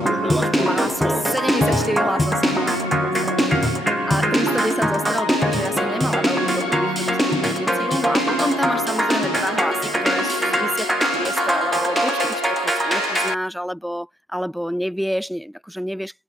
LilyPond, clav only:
\new Staff \with { instrumentName = "Clav" } { \time 4/4 \key ees \dorian \tempo 4 = 126 <aes ees' f' c''>8. <aes ees' f' c''>8. <aes c' ees' f'>16 r16 <aes bes des' ees'>8 <aes bes des' ees'>16 r8 <aes bes des' ees'>8. | <ges bes des' f''>8. <ges bes des' f''>8. <ges bes des' f'>16 r16 <ges bes des' f'>8 <ges bes des' f'>16 r8 <ges bes des' f''>8. | <aes ees' f' c''>8. <aes ees' f' c''>8. <aes c' ees' f'>16 r16 <aes bes des' ees'>8 <aes bes des' ees'>16 r8 <aes bes des' ees'>8. | <ges bes des' f''>8. <ges bes des' f''>8. <ges bes des' f'>16 r16 <ges bes des' f''>8. <ges bes des' f''>8. <ges bes des' f'>16 r16 |
<f bes des' f'>8. <f bes des' f'>8. <f bes des' f'>16 r16 <ges bes des' f'>8. <ges bes des' f'>8. <ges bes des' f'>16 r16 | <ges bes des' f''>8. <ges bes des' f'>16 <ges bes des' f''>8. <ges bes des' f'>16 <ges bes des' f''>8. <ges bes des' f'>16 <ges bes des' f''>8. <ges bes des' f'>16 | <f bes des' f'>8 <f bes des' f'>8 <f bes des' f'>8 <f bes des' f'>8 <ges bes des' f'>8 <ges bes des' f'>8 <ges bes des' f'>8 <ges bes des' f'>8 | }